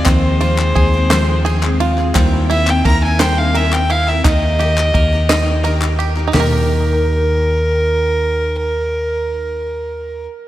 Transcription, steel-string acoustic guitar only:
X:1
M:6/8
L:1/16
Q:3/8=57
K:Eb
V:1 name="Steel-string acoustic guitar"
[E,F,A,CA]2 [F,A,CA] [A,CA]2 [A,CA] [E,F,A,CA]2 [F,A,CA] [A,CA]2 [A,CA] | [G,C=EB]2 [G,CEB] [CEB]2 [CEB] [G,CEB]2 [G,CEB] [CEB]2 [CEB] | [E,EGB]2 [E,EGB] [EGB]2 [EGB] [E,EGB]2 [E,EGB] [EGB]2 [EGB] | [E,EGB]12- |
[E,EGB]12 |]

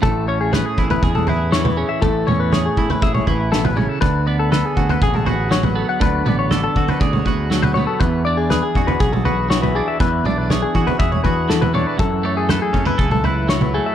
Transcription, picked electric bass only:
X:1
M:4/4
L:1/16
Q:1/4=120
K:A
V:1 name="Picked electric bass" clef=bass
A,,,6 A,,,2 E,,8 | A,,,2 E,,4 A,, z A,,,2 A,,,6 | D,,6 D,,2 A,,,8 | D,,2 A,,,4 D, z D,,2 D,,6 |
E,,6 E,,2 B,,,8 | E,,2 B,,,4 E, z E,,2 E,,6 | F,,6 F,,2 C,,8 |]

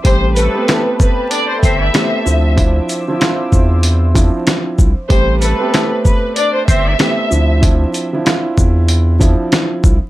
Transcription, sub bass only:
X:1
M:4/4
L:1/16
Q:"Swing 16ths" 1/4=95
K:Am
V:1 name="Sub bass" clef=bass
A,,,3 z6 z G,,,2 z2 D,,2- | D,,2 z4 E,,4- E,, z3 C,, z | A,,,3 z6 z G,,,2 z2 D,,2- | D,,2 z4 E,,4- E,, z3 C,, z |]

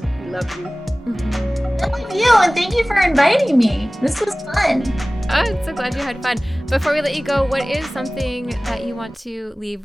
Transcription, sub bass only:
X:1
M:4/4
L:1/16
Q:"Swing 16ths" 1/4=131
K:Gb
V:1 name="Sub bass" clef=bass
=B,,, z6 B,,, z2 B,,,6 | B,,, z6 B,,, F,,, z F,,, z4 z | B,,, z6 B,,, z2 B,,,6 | A,,, z6 A,,, E,, z E,, z4 z |
A,,, z6 A,,, z2 A,,,2 z4 |]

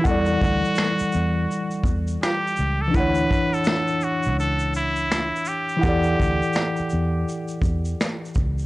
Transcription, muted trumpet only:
X:1
M:4/4
L:1/16
Q:"Swing 16ths" 1/4=83
K:Edor
V:1 name="Muted trumpet"
F8- F3 z G3 A | B3 A3 F2 A2 E4 G2- | G8- G2 z6 |]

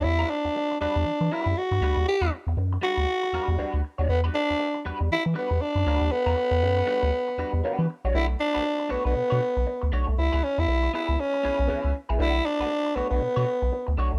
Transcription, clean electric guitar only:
X:1
M:4/4
L:1/16
Q:"Swing 16ths" 1/4=118
K:Edor
V:1 name="Clean electric guitar"
z [G,DFB]2 z3 [G,DFB]2 z2 [G,DFB]2 z2 [G,DFB]2 | z [G,DFB]2 z3 [G,DFB]2 z2 [G,DFB]2 [G,DFB]2 z [G,DFc] | z [G,DFB]2 z3 [G,DFB]2 z2 [G,DFB]2 z2 [G,DFB]2 | z [G,DFB]2 z3 [G,DFB]2 z2 [G,DFB]2 [G,DFB]2 z [G,DFc] |
[A,DFB]2 z [A,DFB] z2 [A,DFc] [A,DFB] z [A,DFc]2 z3 [A,DFc]2 | z [B,E^GB]2 z3 [B,EGB]2 z2 [B,EGB]2 [B,EGB]2 z [B,EGB] | [A,DFB]2 z [A,DFB] z2 [A,DFc] [A,DFB] z [A,DFc]2 z3 [A,DFc]2 |]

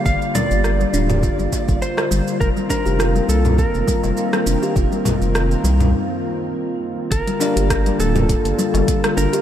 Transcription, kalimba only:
X:1
M:4/4
L:1/16
Q:"Swing 16ths" 1/4=102
K:Gm
V:1 name="Kalimba"
B,2 G, z2 G, D G F G, B,4 G, z | z G, D G F G, B,4 G, z2 G, D G | F G, B,4 G, z8 z | z G, D G F G, B,4 G, z2 G, D G |]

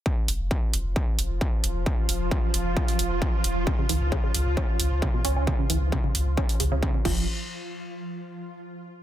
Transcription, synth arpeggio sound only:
X:1
M:4/4
L:1/16
Q:1/4=133
K:Dblyd
V:1 name="Synth arpeggio sound" clef=bass
z16 | z16 | D, D, _F, z D, D, z2 D z3 D, =B,, D D | D, D, _F, z D, D, z2 D z D, D, D, D, =F,2 |
z16 |]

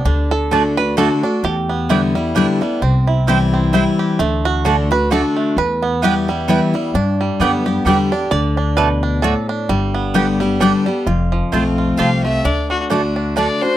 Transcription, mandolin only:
X:1
M:3/4
L:1/8
Q:"Swing" 1/4=131
K:Dmix
V:1 name="Mandolin"
z2 [A,Fda] z [A,Fda] z | z2 [B,Edg] z [B,Edg] z | z2 [CEcg] z [CEcg] z | z2 [A,Fda] z [A,Fda] z |
z2 [B,EBg] z [B,EBg] z | z2 [B,Gdg] z [B,Gdg] z | z2 [A,Fda] z [A,Fda] z | z2 [B,Gdg] z [B,Gdg] z |
z2 [C=Fca] z [CFca] z | z2 [A,Fda] z [A,Fda] z |]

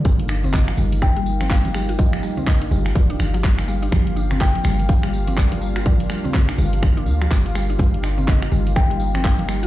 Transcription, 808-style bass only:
X:1
M:4/4
L:1/8
Q:"Swing 16ths" 1/4=124
K:Eblyd
V:1 name="808-style bass" clef=bass
G,,,3 G,,,4- G,,,- | G,,, z2 G,,, D,,, G,,,3 | G,,,3 G,,,4- G,,,- | G,,, z2 G,,,2 D,, G,,,2 |
G,,,3 G,,,4- G,,, |]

